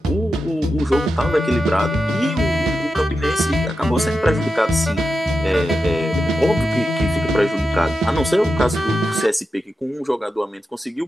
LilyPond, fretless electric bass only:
\new Staff \with { instrumentName = "Fretless electric bass" } { \clef bass \time 4/4 \key d \major \tempo 4 = 104 e,8 r8 d,8. e,8 r16 e,8. a,8 r16 | e,8 r8 d,8. e,8 r16 e,8. a,8 r16 | e,8 r8 d,8. e,8 r16 e,8. a,8 r16 | e,8 r8 d,8. e,8 r16 e,8. a,8 r16 | }